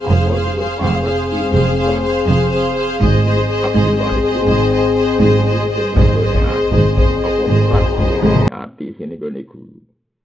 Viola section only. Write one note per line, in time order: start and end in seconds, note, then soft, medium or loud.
0.10 0.32 G#4 soft
0.33 0.57 G#4 soft
0.58 0.80 G#4 soft
0.81 1.05 G#4 soft
1.06 1.29 G#4 soft
1.30 1.53 G#4 soft
1.54 1.78 G#4 soft
1.79 2.03 G#4 soft
2.05 2.25 G#4 soft
2.26 2.51 G#4 soft
2.52 2.75 G#4 soft
2.76 2.99 G#4 soft
3.00 3.24 G#4 medium
3.25 3.48 G#4 soft
3.49 3.72 G#4 soft
3.73 3.96 G#4 medium
3.98 4.22 G#4 soft
4.24 4.47 G#4 soft
4.48 4.71 G#4 medium
4.72 4.96 G#4 soft
4.97 5.18 G#4 soft
5.20 5.45 G#4 soft
5.46 5.70 G#4 soft
5.71 5.94 G#4 soft
5.95 6.20 G#4 soft
6.21 6.45 G#4 soft
6.46 6.70 G#4 soft
6.71 6.94 G#4 soft
6.96 7.19 G#4 soft
7.20 7.46 G#4 soft
7.47 7.69 G#4 soft
7.71 7.94 G#4 soft
7.95 8.19 G#4 soft
8.20 8.46 G#4 soft